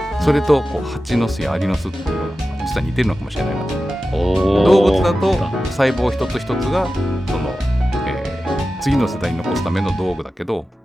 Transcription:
Already playing: tenor saxophone A3, soprano saxophone A4
0.00 open hi-hat
0.11 upright bass C#2, tenor saxophone G#3, soprano saxophone G#4, open hi-hat
0.44 closed hi-hat
0.64 snare
0.77 grand piano E3 A3 D#4 F#4, open hi-hat
1.09 upright bass G#2, grand piano D#3 G#3 C#4 F#4, snare, ride
1.29 kick
1.40 upright bass F#2, grand piano C#5, hi-hat pedal, ride
1.61 grand piano D#5, ride
1.73 upright bass E2, hi-hat pedal, ride
1.93 snare, ride
2.06 upright bass D#2, grand piano E3 A#3 D#4 G#4, ride
2.39 upright bass C#2, grand piano F#5, hi-hat pedal, ride
2.59 grand piano G#5, ride
2.71 upright bass B1, ride
3.03 upright bass G#1, ride
3.35 upright bass A#1, grand piano D#3 G#3 C#4 F#4, hi-hat pedal, ride
3.39 grand piano F#5
3.55 grand piano A#5
3.69 upright bass D#2, grand piano D#3 G#3 C#4 D#4, hi-hat pedal, ride
3.89 grand piano F5, muted upright bass stroke, ride
4.02 upright bass B1, grand piano F#5, ride
4.23 grand piano A#5
4.34 upright bass C#2, grand piano C#6, snare, hi-hat pedal
4.45 high tom
4.55 grand piano D#3 G#3 C#4 F#4 A#5, high tom
4.67 upright bass D#2, grand piano B5, snare
4.87 grand piano G#5, kick, crash
4.98 upright bass F#2, grand piano B2 E3 A3 D#4
5.02 grand piano A5
5.15 grand piano B5
5.21 snare
5.27 grand piano A5
5.32 upright bass A2, grand piano G#5, hi-hat pedal, ride
5.53 grand piano B2 E3 A3 D#4 F#5
5.64 upright bass E2, grand piano E5, hi-hat pedal, ride
5.85 grand piano D#5, snare
5.96 upright bass C#2, grand piano C#5, ride
6.07 snare
6.19 grand piano D#5, snare
6.28 upright bass A1, hi-hat pedal, ride
6.33 grand piano E5
6.50 grand piano C#3 F#3 B3 E4 F#5
6.61 upright bass G#1, grand piano G#5, hi-hat pedal, ride
6.73 snare
6.83 grand piano B5, snare
6.94 upright bass F#1, grand piano C#3 F#3 B3 E4, ride
7.27 upright bass A1, grand piano B2 E3 A3 D#4 F#5, hi-hat pedal, ride
7.47 grand piano D#5, muted upright bass stroke
7.59 upright bass B1, grand piano E5, hi-hat pedal, ride
7.80 grand piano F#5
7.92 upright bass C#2, grand piano B2 E3 A3 D#4 G#5, ride
8.13 grand piano C#5
8.25 upright bass E2, grand piano E5, ride
8.45 grand piano D#3 G#3 C#4 F#4 G#5, snare
8.54 upright bass F#2, grand piano G#5
8.58 grand piano A5, hi-hat pedal, ride
8.78 grand piano G#5, muted upright bass stroke
8.89 upright bass G#2, grand piano D#3 G#3 C#4 E4 A#5, ride
9.08 grand piano D5
9.13 grand piano D#5
9.22 upright bass A#2, grand piano F#5, hi-hat pedal, ride
9.44 grand piano C#3 F#3 B3 D#4 A#5, ride
9.56 upright bass F#2, grand piano B5, hi-hat pedal, ride
9.77 grand piano G#5, ride
9.88 upright bass G#2, ride
10.09 muted upright bass stroke

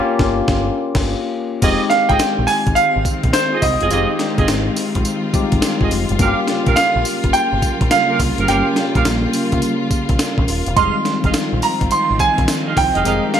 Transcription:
Already playing: tine electric piano A#3 C#4 F4 G4, grand piano F5
0.19 picked electric bass G1, kick, snare
0.48 picked electric bass G1, kick, snare
0.95 picked electric bass G1, kick, snare, crash
1.62 picked electric bass F1, string section D#3 G#3 C4 F4, tine electric piano G#3 C4 D#4 G4, horn section F4 G#4 D#5, kick, closed hi-hat, crash, tambourine
1.90 grand piano F5, snare, closed hi-hat
2.09 picked electric bass G#1, horn section F4 G#4 D#5, grand piano G5, kick, closed hi-hat
2.19 muted picked electric bass stroke, snare, closed hi-hat, tambourine
2.39 picked electric bass A#1
2.47 grand piano G#5, open hi-hat, tambourine
2.67 picked electric bass G#1, kick, closed hi-hat
2.75 grand piano F5, closed hi-hat, tambourine
2.96 picked electric bass G#1
3.05 kick, closed hi-hat, tambourine
3.23 picked electric bass A#1, kick, closed hi-hat
3.33 grand piano C5, snare, closed hi-hat, tambourine
3.52 horn section F4 G#4 D#5
3.62 picked electric bass C2, grand piano D#5, kick, open hi-hat, tambourine
3.80 picked electric bass E1, horn section F4 G#4 D#5, closed hi-hat
3.91 picked electric bass F1, tine electric piano G#3 C4 D#4 G4, horn section F4 G#4 D#5, closed hi-hat, tambourine
4.19 snare, closed hi-hat
4.38 picked electric bass G#1, horn section F4 G#4 D#5, kick, closed hi-hat
4.48 picked electric bass G#1, snare, closed hi-hat, tambourine
4.76 open hi-hat, tambourine
4.95 picked electric bass A#1, kick, closed hi-hat
5.05 closed hi-hat, tambourine
5.34 tine electric piano G3 C4 D#4 G4, muted picked electric bass stroke, kick, closed hi-hat, tambourine
5.40 tine electric piano G#3
5.52 picked electric bass G#1, kick, closed hi-hat
5.62 snare, closed hi-hat, tambourine
5.81 picked electric bass G#1, horn section F4 G#4 D#5, kick
5.91 picked electric bass F1, open hi-hat, tambourine
6.09 picked electric bass F#1, closed hi-hat
6.19 picked electric bass G1, string section C#3 G3 A#3, tine electric piano A#3 C#4 F4 F#4, horn section G4 A#4 F5, kick, closed hi-hat, tambourine
6.27 tine electric piano G4
6.48 snare, closed hi-hat
6.66 picked electric bass A#1, horn section G4 A#4 F5, kick, closed hi-hat
6.76 grand piano F5, snare, closed hi-hat, tambourine
6.96 picked electric bass A#1
7.05 open hi-hat, tambourine
7.24 picked electric bass G1, kick, closed hi-hat
7.33 grand piano G5, closed hi-hat, tambourine
7.53 picked electric bass G1
7.62 kick, closed hi-hat, tambourine
7.81 picked electric bass A#1, kick, closed hi-hat
7.91 grand piano F5, snare, closed hi-hat, tambourine
8.09 horn section G4 A#4 F5
8.19 picked electric bass C2, kick, open hi-hat, tambourine
8.38 picked electric bass F#1, horn section G4 A#4 F5, closed hi-hat
8.48 picked electric bass G1, tine electric piano A#3 C#4 F4 G4, horn section G4 A#4 F5, grand piano G5, closed hi-hat, tambourine
8.76 snare, closed hi-hat
8.95 picked electric bass A#1, horn section G4 A#4 F5, kick, closed hi-hat
9.05 picked electric bass A#1, snare, closed hi-hat, tambourine
9.33 open hi-hat, tambourine
9.52 picked electric bass C2, kick, closed hi-hat
9.62 closed hi-hat, tambourine
9.91 muted picked electric bass stroke, kick, closed hi-hat, tambourine
10.09 picked electric bass A#1, kick, closed hi-hat
10.19 snare, closed hi-hat, tambourine
10.38 picked electric bass A#1, kick
10.48 picked electric bass D#1, open hi-hat, tambourine
10.66 picked electric bass E1, closed hi-hat
10.75 picked electric bass F1, string section D#3 F3 C4, tine electric piano G3 G#3 C4 D#4, horn section G#4 D#5 F5, grand piano C6, kick, closed hi-hat, tambourine
11.05 snare, closed hi-hat
11.24 picked electric bass G#1, horn section G#4 D#5 F5, kick, closed hi-hat
11.34 muted picked electric bass stroke, snare, closed hi-hat, tambourine
11.53 picked electric bass A#1
11.62 grand piano A#5, open hi-hat, tambourine
11.81 picked electric bass G#1, kick, closed hi-hat
11.91 grand piano C6, closed hi-hat, tambourine
12.11 picked electric bass G#1
12.19 grand piano G#5, kick, closed hi-hat, tambourine
12.38 picked electric bass A#1, kick, closed hi-hat
12.48 snare, closed hi-hat, tambourine
12.67 horn section G#4 D#5 F5
12.77 picked electric bass C2, grand piano G5, kick, open hi-hat, tambourine
12.95 picked electric bass E1, horn section G#4 D#5 F5, closed hi-hat
13.04 picked electric bass F1, tine electric piano G#3 C4 D#4 A#4, string section G4, horn section G#4 D#5 F5, closed hi-hat, tambourine
13.34 grand piano F5, snare, closed hi-hat

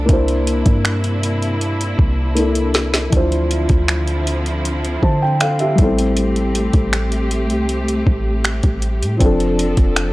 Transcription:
Already playing: felt piano A3 D4 B4 C5, string section D4
0.06 808-style bass C2, string section C3 A#3 E4, felt piano A#3 D4, kick, closed hi-hat
0.11 felt piano E4 C5
0.28 closed hi-hat
0.47 closed hi-hat
0.66 808-style bass G2, kick, closed hi-hat
0.85 finger snap, closed hi-hat
1.04 closed hi-hat
1.23 closed hi-hat
1.42 closed hi-hat
1.61 closed hi-hat
1.81 closed hi-hat
1.99 808-style bass C2, kick
2.35 felt piano A#3 D4 E4 A4, closed hi-hat
2.55 closed hi-hat
2.74 snare, closed hi-hat
2.94 snare, closed hi-hat
3.10 808-style bass D2, string section D3 F3 C4 E4, felt piano E3 D4, kick, closed hi-hat
3.15 felt piano F3 E4 C5
3.32 closed hi-hat
3.51 closed hi-hat
3.69 808-style bass D2, kick, closed hi-hat
3.88 finger snap, closed hi-hat
4.07 closed hi-hat
4.27 closed hi-hat
4.46 closed hi-hat
4.65 closed hi-hat
4.85 closed hi-hat
5.03 808-style bass D3, felt piano C5 A5, kick
5.22 felt piano G5
5.40 felt piano A4 F5, finger snap, closed hi-hat
5.59 felt piano G4 E5, closed hi-hat
5.76 808-style bass A1, felt piano G3 B3, string section A3 G4, kick, closed hi-hat
5.80 felt piano E4 A4
5.84 felt piano C4
5.99 closed hi-hat
6.17 closed hi-hat
6.36 closed hi-hat
6.55 closed hi-hat
6.73 808-style bass A1, kick, closed hi-hat
6.93 finger snap, closed hi-hat
7.12 closed hi-hat
7.31 closed hi-hat
7.50 808-style bass C2, closed hi-hat
7.69 closed hi-hat
7.88 closed hi-hat
8.07 808-style bass A1, kick
8.44 finger snap, closed hi-hat
8.63 808-style bass A1, kick, closed hi-hat
8.82 closed hi-hat
9.02 808-style bass A2, closed hi-hat
9.17 808-style bass F1, felt piano F3 C4, string section F3 D4 A4, kick, closed hi-hat
9.22 felt piano D4 A4
9.40 closed hi-hat
9.59 closed hi-hat
9.77 808-style bass F1, kick, closed hi-hat
9.96 finger snap, closed hi-hat

